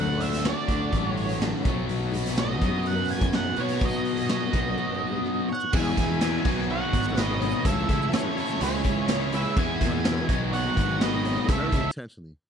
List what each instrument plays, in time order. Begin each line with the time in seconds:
Already playing: picked electric bass D2, steel-string acoustic guitar D3 F#3 A3 D4 F#4, overdriven electric guitar D3 A3 D4, distorted electric guitar F#3 F#4, lead electric guitar F#5
0.20 lead electric guitar E5, closed hi-hat
0.33 snare, closed hi-hat
0.43 distorted electric guitar D3, steel-string acoustic guitar F#3 A3 D4 F#4, lead electric guitar D5, snare, closed hi-hat
0.68 picked electric bass D2, overdriven electric guitar D3 A3 D4, steel-string acoustic guitar D4 F#4, kick, closed hi-hat
0.72 steel-string acoustic guitar A3
0.93 picked electric bass A1, steel-string acoustic guitar D3 F#3 A3 D4 F#4, kick, closed hi-hat
1.08 lead electric guitar C#5
1.17 closed hi-hat
1.29 closed hi-hat
1.41 steel-string acoustic guitar F#3 A3 D4 F#4, snare, closed hi-hat
1.64 picked electric bass B1, overdriven electric guitar B2 F#3 B3, steel-string acoustic guitar F#4, kick, closed hi-hat
1.68 steel-string acoustic guitar B3 D#4
1.89 picked electric bass B1, steel-string acoustic guitar B2 F#3 B3 D#4 F#4, closed hi-hat
2.14 closed hi-hat
2.26 snare, closed hi-hat
2.37 distorted electric guitar B2, steel-string acoustic guitar F#3 B3 D#4 F#4, lead electric guitar D#5, snare, closed hi-hat
2.61 picked electric bass F#2, overdriven electric guitar B2 F#3 B3, steel-string acoustic guitar B3 D#4 F#4, kick, closed hi-hat
2.86 steel-string acoustic guitar B2 F#3 B3 D#4 F#4, lead electric guitar F#5, closed hi-hat
3.08 lead electric guitar G#5, closed hi-hat
3.21 picked electric bass F#2, kick, closed hi-hat
3.33 steel-string acoustic guitar F#3 B3 D#4 F#4, lead electric guitar F#5, snare, closed hi-hat
3.56 overdriven electric guitar B2 F#3, picked electric bass B2, steel-string acoustic guitar B3 D#4 F#4, closed hi-hat
3.60 overdriven electric guitar B3, lead electric guitar C#5
3.69 closed hi-hat
3.79 steel-string acoustic guitar B2 F#3 B3 D#4 F#4, kick, closed hi-hat
3.85 lead electric guitar D#5
4.05 closed hi-hat
4.17 closed hi-hat
4.29 distorted electric guitar B2 F#4, steel-string acoustic guitar F#3 B3 D#4, snare, closed hi-hat
4.53 picked electric bass B1, overdriven electric guitar B2 F#3 B3, steel-string acoustic guitar B3 D#4 F#4, kick, closed hi-hat
4.78 steel-string acoustic guitar B2 F#3 B3 D#4 F#4
5.24 steel-string acoustic guitar F#3 B3 D#4 F#4
5.48 steel-string acoustic guitar B3 D#4 F#4, lead electric guitar C#5
5.53 lead electric guitar F#5
5.72 steel-string acoustic guitar E2 B2 E3 B3 E4 G#4, overdriven electric guitar E2 B2 E3 G#3 B3 E4, picked electric bass E2, lead electric guitar E5 G#5, kick, crash
5.97 picked electric bass E2, overdriven electric guitar E2 B2 E3 G#3 B3 E4, kick, closed hi-hat
6.21 overdriven electric guitar E2 B2 E3 G#3 B3 E4, steel-string acoustic guitar E2 B2 E3 B3 E4 G#4, snare, closed hi-hat
6.44 picked electric bass B1, distorted electric guitar B2 F#4, overdriven electric guitar D#3 F#3 B3 D#4, steel-string acoustic guitar D#4 C#5, kick, crash
6.48 overdriven electric guitar B2
6.59 snare
6.68 overdriven electric guitar B2 D#3 F#3 B3 D#4, steel-string acoustic guitar B3 D#4 F#4 C#5, lead electric guitar C#5 F#5
6.92 picked electric bass G#1, overdriven electric guitar B2 B3 D#4, kick, closed hi-hat
6.97 overdriven electric guitar F#3
7.15 overdriven electric guitar B2 D#3 F#3, steel-string acoustic guitar B3 D#4 F#4 C#5, lead electric guitar B4 D#5, snare, closed hi-hat
7.20 overdriven electric guitar B3 D#4
7.40 overdriven electric guitar B2 B3 D#4, steel-string acoustic guitar D#4 F#4 C#5, closed hi-hat
7.44 overdriven electric guitar F#3
7.64 picked electric bass C#2, overdriven electric guitar A2 C#3 E3 A3 C#4 E4, steel-string acoustic guitar C#3 E3 A3 E4 F#4 C#5, lead electric guitar A4 E5, kick, closed hi-hat
7.87 picked electric bass C#2, overdriven electric guitar A2 E3 C#4 E4, kick, closed hi-hat
7.92 overdriven electric guitar A3
8.12 overdriven electric guitar A2 C#3 E3 A3 C#4 E4, steel-string acoustic guitar C#3 E3 A3 E4 F#4 C#5, lead electric guitar A4 C#5, snare, closed hi-hat
8.36 overdriven electric guitar A2 E3 A3 C#4 E4, distorted electric guitar C#3 E3, steel-string acoustic guitar A3 E4 F#4 C#5, closed hi-hat
8.50 snare
8.60 picked electric bass C#2, overdriven electric guitar C#3 G#3 C#4 E4, distorted electric guitar E3, steel-string acoustic guitar C#4 E4 G#4 C#5, lead electric guitar G#4 C#5, closed hi-hat
8.84 picked electric bass C#2, overdriven electric guitar C#3 G#3 C#4 E4, kick, closed hi-hat
9.08 overdriven electric guitar C#3 G#3 C#4 E4, steel-string acoustic guitar C#3 G#3 C#4 E4 G#4 C#5, lead electric guitar G#4 C#5, snare, closed hi-hat
9.32 overdriven electric guitar C#3 G#3 C#4 E4, distorted electric guitar C#3 E3, steel-string acoustic guitar C#4 E4 G#4 C#5, lead electric guitar B4 E5, closed hi-hat
9.56 overdriven electric guitar E2 B2 E3 G#3 B3 E4, picked electric bass E2, distorted electric guitar E2 B2, steel-string acoustic guitar E3 B3 E4 G#4 B4, lead electric guitar E5 G#5, kick, crash
9.80 overdriven electric guitar E2 B2 E3 G#3 B3 E4, picked electric bass E2, kick, closed hi-hat
10.03 overdriven electric guitar E2 B2 E3 G#3 B3, steel-string acoustic guitar E3 B3 G#4, snare, closed hi-hat
10.08 overdriven electric guitar E4, steel-string acoustic guitar E4 B4
10.29 picked electric bass B1, overdriven electric guitar B2 D#3 F#3 B3 D#4, steel-string acoustic guitar D#4 F#4 C#5, kick, closed hi-hat
10.52 overdriven electric guitar B2 D#3 F#3 B3, steel-string acoustic guitar B3 D#4 F#4, lead electric guitar C#5 F#5, closed hi-hat
10.56 overdriven electric guitar D#4, steel-string acoustic guitar C#5
10.75 picked electric bass G#1, overdriven electric guitar B2 B3 D#4, kick, closed hi-hat
10.80 overdriven electric guitar F#3
11.01 overdriven electric guitar B2 D#3 F#3 B3 D#4, steel-string acoustic guitar B3 D#4 F#4 C#5, lead electric guitar B4 D#5, snare, closed hi-hat
11.24 overdriven electric guitar B2 B3 D#4, steel-string acoustic guitar D#4 F#4 C#5, closed hi-hat
11.28 overdriven electric guitar F#3
11.48 picked electric bass C#2, overdriven electric guitar A2 C#3 E3 A3 C#4 E4, steel-string acoustic guitar C#3 E3 A3 E4 F#4, lead electric guitar A4 E5, kick, closed hi-hat
11.52 steel-string acoustic guitar C#5
11.71 picked electric bass C#2, overdriven electric guitar A2 E3 A3 C#4 E4, kick, closed hi-hat